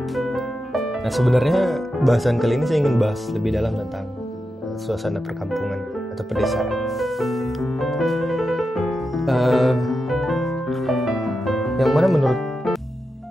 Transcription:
Already playing: C3
0.15 B4
0.33 C4 C5
0.73 A3 D5
0.94 E5
1.12 D2 B4
1.35 C5
1.52 B3 F4 B4
1.93 E2 G#4
2.01 F4
2.09 G#4
2.37 B3 D4 A4
2.61 B4
2.83 A2 A4
3.27 E3
3.72 C4
4.17 A3
4.62 A2
5.05 E3
5.49 C4 B4
5.93 A3 A4
6.35 A2 C5
6.43 D5
6.52 C5
6.60 D5
6.71 C5
6.99 B4
7.19 B2 A4
7.58 C3
7.79 D3 C5
7.99 E3 B4
8.21 C5
8.29 B4
8.38 A4
8.48 B4
8.59 A4
8.75 F3 G#4
9.13 E3
9.32 D3 B4
9.50 C3 A4
9.69 B2
9.88 C3
10.07 D3 B4
10.28 E3 C5
10.67 C3
10.87 B2 D5
11.06 A2 E5
11.26 G2
11.45 A2 C5
11.65 B2
11.83 C3 A4
12.25 D3 G4
12.65 F3 A4

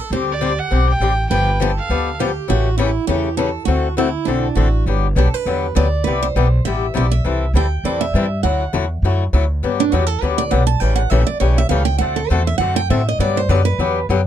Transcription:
0.00 A4
0.10 D2 D3 G3 C4 D4 G4
0.32 D5
0.41 D3 G3 C4 D4 G4
0.59 F#5
0.71 B1 D3 G3 C4 D4 G4
0.90 G5
1.00 A1 D3 G3 C4 D4 G4
1.30 G1 D3 F3 B3 D4 G4 B4 G5
1.60 D3 F3 B3 D4 G4 A4
1.78 F5
1.89 D2 D3 F3 B3 D4 G4
2.19 D3 F3 B3 D4 G4
2.48 A1 C#3 E3 A3 C#4 F#4 G4
2.78 C#3 E3 A3 C#4 E4 G4
3.07 E2 C#3 E3 A3 C#4 G4
3.37 C#3 E3 A3 C#4 G4 A4
3.65 D2 D3 A3 C4 F#4 A4
3.97 D3 A3 C4 E4 F#4 A4
4.25 B1 D3 A3 C4 D4 F#4 A4
4.55 A1 D3 A3 C4 F#4 A4
4.86 G1 D3 F#3 B3 D4 G4
5.16 B1 D3 F#3 B3 D4 G4 A4
5.34 B4
5.46 E2 D3 F#3 B3 D4 G4
5.75 D2 D3 F#3 B3 D4 G4 D5
6.04 C2 C3 G3 B3 E4 G4 B4
6.23 C5
6.36 B1 C3 G3 B3 E4 G4
6.65 A1 C3 G3 B3 E4 G4 E5
6.94 B1 C3 G3 B3 E4 G4 D5
7.11 E5
7.24 C2 E3 G3 C4 E4 A4
7.54 D2 E3 G3 C4 E4 A4 G5
7.84 E2 E3 G3 C4 E4 A4 D5
8.01 E5
8.14 G2 E3 G3 C4 E4 A4
8.43 D2 D3 F#3 A3 E4 F#4 F#5
8.73 E2 D3 F#3 A3 E4 F#4
9.02 F#2 D3 F#3 A3 E4 F#4
9.33 D2 D3 F#3 A3 E4 F#4
9.63 G2 D3 F#3 B3 D4 G4
9.80 D4
9.92 E2 D3 F#3 B3 D4 F#4 G4
10.07 A4
10.21 D2 D3 F#3 B3 D4 G4 B4
10.38 D5
10.51 B1 D3 F#3 B3 D4 G4 F#5
10.67 A5
10.80 A1 C#3 E3 A3 C#4 G4 G5
10.96 F#5
11.10 A#1 C#3 E3 A3 C#4 G4 E5
11.27 D5, muted upright bass stroke
11.40 B1 C#3 E3 A3 C#4 G4 C#5
11.58 E5
11.69 C#2 C#3 E3 A3 C#4 G4 F5
11.85 G5
11.98 D2 D3 A3 C4 F#4 A4 F#5
12.16 A4
12.28 E2 D3 A3 C4 F#4 A4 C5
12.47 E5
12.58 F#2 D3 A3 C4 F#4 A4 F#5
12.76 G5
12.90 A2 D3 A3 C4 F#4 A4 E5
13.09 D#5
13.19 G2 D3 F#3 B3 D4 G4 D5
13.37 C5
13.49 F#2 D3 F#3 B3 D4 G4 B4
13.65 B4
13.78 E2 D3 F#3 B3 D4 G4
14.09 F#2 D3 F#3 B3 D4 G4

